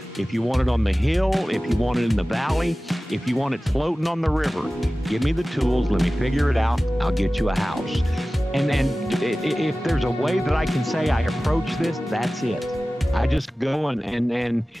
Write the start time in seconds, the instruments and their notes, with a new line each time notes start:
0.15 closed hi-hat
0.54 808-style bass C#2, kick, closed hi-hat
0.93 closed hi-hat
1.14 808-style bass G#1, closed hi-hat
1.32 snare, closed hi-hat
1.52 felt piano B3 D#4 F4 G#4, closed hi-hat
1.71 808-style bass G#1, kick, closed hi-hat
1.94 snare
2.10 kick, closed hi-hat
2.33 snare
2.47 felt piano B3 D#4 F4 G#4, kick, open hi-hat
2.88 snare, closed hi-hat
3.10 closed hi-hat
3.27 closed hi-hat
3.66 kick, closed hi-hat
4.05 closed hi-hat
4.26 808-style bass G#1, kick
4.44 snare, closed hi-hat
4.63 felt piano B3 D#4 F4 G#4
4.83 808-style bass G#1, kick, closed hi-hat
5.05 snare
5.22 kick, closed hi-hat
5.45 snare
5.59 808-style bass G#1, felt piano B3 D#4 F4 A#4, closed hi-hat
5.78 felt piano B3 D#4
5.83 felt piano F4 G#4
5.99 snare, closed hi-hat
6.39 808-style bass C#2, closed hi-hat
6.77 808-style bass G#1, string section B2 G#3 F#4, soft synth lead B4, kick, closed hi-hat
7.17 closed hi-hat
7.37 808-style bass D#1, closed hi-hat
7.56 snare, closed hi-hat
7.75 felt piano B3 D#4 F#4 A#4, closed hi-hat
7.95 808-style bass D#2, kick, closed hi-hat
8.18 snare
8.34 soft synth lead C#5, kick, closed hi-hat
8.57 snare
8.71 felt piano B3 D#4 F#4 A#4, kick, open hi-hat
9.12 snare, closed hi-hat
9.33 closed hi-hat
9.51 closed hi-hat
9.89 kick, closed hi-hat
10.28 closed hi-hat
10.49 808-style bass D#1, kick
10.67 snare, closed hi-hat
10.86 felt piano B3 D#4 F#4 A#4
11.06 808-style bass D#2, kick, closed hi-hat
11.28 snare
11.45 kick, closed hi-hat
11.67 snare
11.82 felt piano B3 D#4 F#4 A#4, closed hi-hat
12.23 snare, closed hi-hat
12.45 soft synth lead B4
12.62 closed hi-hat
13.00 808-style bass C#2, string section C#3 B3 F4, soft synth lead C#5, kick, closed hi-hat